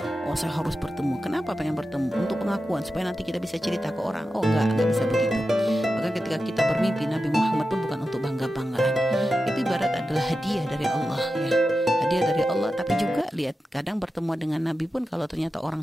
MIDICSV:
0, 0, Header, 1, 3, 480
1, 0, Start_track
1, 0, Key_signature, 0, "minor"
1, 0, Tempo, 693642
1, 41, Time_signature, 3, 2, 24, 8
1, 1002, Tempo, 742574
1, 2922, Tempo, 729040
1, 5322, Tempo, 691244
1, 8896, End_track
2, 0, Start_track
2, 0, Title_t, "Flute"
2, 0, Program_c, 0, 73
2, 34, Note_on_c, 0, 81, 85
2, 515, Note_on_c, 0, 79, 83
2, 526, Note_off_c, 0, 81, 0
2, 999, Note_on_c, 0, 77, 72
2, 1009, Note_off_c, 0, 79, 0
2, 1229, Note_on_c, 0, 74, 69
2, 1239, Note_off_c, 0, 77, 0
2, 1470, Note_on_c, 0, 76, 59
2, 1480, Note_off_c, 0, 74, 0
2, 2678, Note_off_c, 0, 76, 0
2, 8896, End_track
3, 0, Start_track
3, 0, Title_t, "Nylon-string guitar"
3, 0, Program_c, 1, 24
3, 0, Note_on_c, 1, 41, 60
3, 17, Note_on_c, 1, 53, 48
3, 28, Note_on_c, 1, 63, 54
3, 1429, Note_off_c, 1, 41, 0
3, 1432, Note_on_c, 1, 40, 52
3, 1438, Note_off_c, 1, 53, 0
3, 1444, Note_off_c, 1, 63, 0
3, 1447, Note_on_c, 1, 57, 42
3, 1462, Note_on_c, 1, 60, 41
3, 2394, Note_off_c, 1, 40, 0
3, 2402, Note_off_c, 1, 57, 0
3, 2404, Note_on_c, 1, 40, 45
3, 2409, Note_off_c, 1, 60, 0
3, 2413, Note_on_c, 1, 56, 37
3, 2431, Note_on_c, 1, 59, 36
3, 2887, Note_off_c, 1, 40, 0
3, 2891, Note_off_c, 1, 56, 0
3, 2901, Note_off_c, 1, 59, 0
3, 2927, Note_on_c, 1, 45, 73
3, 2930, Note_on_c, 1, 69, 96
3, 3047, Note_on_c, 1, 57, 55
3, 3155, Note_off_c, 1, 69, 0
3, 3159, Note_on_c, 1, 52, 51
3, 3163, Note_on_c, 1, 71, 88
3, 3235, Note_off_c, 1, 57, 0
3, 3282, Note_on_c, 1, 60, 58
3, 3349, Note_off_c, 1, 52, 0
3, 3387, Note_off_c, 1, 71, 0
3, 3394, Note_on_c, 1, 52, 54
3, 3395, Note_on_c, 1, 72, 92
3, 3467, Note_off_c, 1, 60, 0
3, 3506, Note_off_c, 1, 72, 0
3, 3508, Note_on_c, 1, 57, 53
3, 3509, Note_on_c, 1, 76, 87
3, 3582, Note_off_c, 1, 52, 0
3, 3627, Note_off_c, 1, 76, 0
3, 3628, Note_on_c, 1, 55, 48
3, 3630, Note_on_c, 1, 74, 94
3, 3698, Note_off_c, 1, 57, 0
3, 3747, Note_off_c, 1, 55, 0
3, 3748, Note_on_c, 1, 57, 52
3, 3853, Note_off_c, 1, 74, 0
3, 3856, Note_on_c, 1, 76, 92
3, 3861, Note_on_c, 1, 55, 50
3, 3938, Note_off_c, 1, 57, 0
3, 3975, Note_on_c, 1, 57, 56
3, 3983, Note_off_c, 1, 55, 0
3, 4097, Note_on_c, 1, 55, 48
3, 4171, Note_off_c, 1, 57, 0
3, 4221, Note_off_c, 1, 55, 0
3, 4224, Note_on_c, 1, 57, 49
3, 4320, Note_off_c, 1, 76, 0
3, 4322, Note_off_c, 1, 45, 0
3, 4345, Note_off_c, 1, 57, 0
3, 4347, Note_on_c, 1, 48, 70
3, 4349, Note_on_c, 1, 76, 106
3, 4472, Note_on_c, 1, 57, 52
3, 4595, Note_on_c, 1, 69, 54
3, 4674, Note_off_c, 1, 57, 0
3, 4726, Note_on_c, 1, 64, 55
3, 4798, Note_off_c, 1, 69, 0
3, 4829, Note_off_c, 1, 76, 0
3, 4847, Note_on_c, 1, 81, 93
3, 4849, Note_on_c, 1, 57, 55
3, 4922, Note_off_c, 1, 64, 0
3, 4972, Note_on_c, 1, 69, 52
3, 5041, Note_off_c, 1, 57, 0
3, 5088, Note_on_c, 1, 67, 47
3, 5159, Note_off_c, 1, 69, 0
3, 5204, Note_off_c, 1, 67, 0
3, 5207, Note_on_c, 1, 69, 56
3, 5320, Note_on_c, 1, 67, 44
3, 5395, Note_off_c, 1, 69, 0
3, 5442, Note_off_c, 1, 67, 0
3, 5442, Note_on_c, 1, 69, 55
3, 5536, Note_off_c, 1, 81, 0
3, 5564, Note_on_c, 1, 67, 49
3, 5639, Note_off_c, 1, 69, 0
3, 5688, Note_off_c, 1, 67, 0
3, 5692, Note_on_c, 1, 69, 53
3, 5785, Note_off_c, 1, 48, 0
3, 5813, Note_off_c, 1, 69, 0
3, 5821, Note_on_c, 1, 48, 69
3, 5823, Note_on_c, 1, 72, 97
3, 5938, Note_off_c, 1, 72, 0
3, 5940, Note_on_c, 1, 60, 51
3, 5945, Note_on_c, 1, 76, 87
3, 6059, Note_off_c, 1, 76, 0
3, 6060, Note_on_c, 1, 55, 54
3, 6062, Note_on_c, 1, 74, 86
3, 6130, Note_off_c, 1, 60, 0
3, 6177, Note_off_c, 1, 74, 0
3, 6187, Note_on_c, 1, 64, 57
3, 6188, Note_on_c, 1, 77, 90
3, 6249, Note_off_c, 1, 55, 0
3, 6299, Note_off_c, 1, 77, 0
3, 6302, Note_on_c, 1, 76, 97
3, 6307, Note_on_c, 1, 55, 53
3, 6372, Note_off_c, 1, 64, 0
3, 6417, Note_off_c, 1, 76, 0
3, 6427, Note_on_c, 1, 60, 51
3, 6430, Note_on_c, 1, 79, 87
3, 6490, Note_off_c, 1, 55, 0
3, 6539, Note_off_c, 1, 79, 0
3, 6540, Note_on_c, 1, 59, 48
3, 6542, Note_on_c, 1, 77, 96
3, 6610, Note_off_c, 1, 60, 0
3, 6655, Note_off_c, 1, 59, 0
3, 6658, Note_on_c, 1, 60, 53
3, 6765, Note_off_c, 1, 77, 0
3, 6776, Note_on_c, 1, 59, 48
3, 6777, Note_on_c, 1, 79, 99
3, 6845, Note_off_c, 1, 60, 0
3, 6892, Note_on_c, 1, 60, 53
3, 6893, Note_off_c, 1, 59, 0
3, 7007, Note_on_c, 1, 59, 51
3, 7080, Note_off_c, 1, 60, 0
3, 7125, Note_off_c, 1, 59, 0
3, 7127, Note_on_c, 1, 60, 51
3, 7221, Note_off_c, 1, 48, 0
3, 7228, Note_off_c, 1, 79, 0
3, 7245, Note_off_c, 1, 60, 0
3, 7250, Note_on_c, 1, 52, 73
3, 7252, Note_on_c, 1, 79, 110
3, 7369, Note_on_c, 1, 60, 52
3, 7483, Note_on_c, 1, 72, 55
3, 7558, Note_off_c, 1, 60, 0
3, 7604, Note_on_c, 1, 64, 57
3, 7675, Note_off_c, 1, 72, 0
3, 7706, Note_off_c, 1, 79, 0
3, 7716, Note_on_c, 1, 72, 106
3, 7720, Note_on_c, 1, 76, 58
3, 7795, Note_off_c, 1, 64, 0
3, 7834, Note_off_c, 1, 72, 0
3, 7842, Note_on_c, 1, 72, 59
3, 7912, Note_off_c, 1, 76, 0
3, 7966, Note_on_c, 1, 71, 51
3, 7966, Note_on_c, 1, 81, 104
3, 8031, Note_off_c, 1, 72, 0
3, 8082, Note_off_c, 1, 71, 0
3, 8083, Note_on_c, 1, 72, 59
3, 8189, Note_off_c, 1, 81, 0
3, 8204, Note_on_c, 1, 71, 50
3, 8204, Note_on_c, 1, 79, 86
3, 8270, Note_off_c, 1, 72, 0
3, 8319, Note_off_c, 1, 71, 0
3, 8324, Note_on_c, 1, 72, 61
3, 8439, Note_on_c, 1, 71, 50
3, 8511, Note_off_c, 1, 72, 0
3, 8557, Note_off_c, 1, 71, 0
3, 8557, Note_on_c, 1, 72, 55
3, 8651, Note_off_c, 1, 52, 0
3, 8659, Note_off_c, 1, 79, 0
3, 8677, Note_off_c, 1, 72, 0
3, 8678, Note_on_c, 1, 50, 75
3, 8678, Note_on_c, 1, 77, 105
3, 8801, Note_on_c, 1, 59, 59
3, 8896, Note_off_c, 1, 50, 0
3, 8896, Note_off_c, 1, 59, 0
3, 8896, Note_off_c, 1, 77, 0
3, 8896, End_track
0, 0, End_of_file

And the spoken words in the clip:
Oh saya harus bertemu. Kenapa pengen bertemu? Untuk pengakuan supaya nanti kita bisa cerita ke orang. Oh enggak enggak bisa begitu. Bahkan ketika kita bermimpi Nabi Muhammad pun bukan untuk bangga-banggaan. Mm-hmm. itu ibarat adalah hadiah dari Allah ya. Hadiah dari Allah tapi tapi juga lihat kadang bertemu dengan Nabi pun kalau ternyata orang